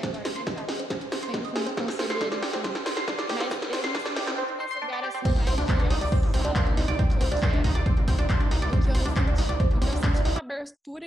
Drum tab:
CC |----------------|----------------|----------------|x---------------|
HH |xxoxxxoxxxoxxxox|xxoxxxo-xxoxxxox|xxoxxxox--------|xxoxxxoxxxoxxxox|
CP |----------------|----------------|----------------|----x-------x---|
SD |o-o-o-o-o-o-o-o-|oooooooooooooooo|oooooooo--------|----------------|
BD |o---o---o---o---|o---o---o---o---|o---o-----------|o---o---o---o---|

CC |----------------|----------------|
HH |xxoxxxoxxxoxxxox|xxoxxxoxxxoxxxox|
CP |----x-------x---|----x-------x---|
SD |----------------|----------------|
BD |o---o-o-o-o-o---|o---o---o---o---|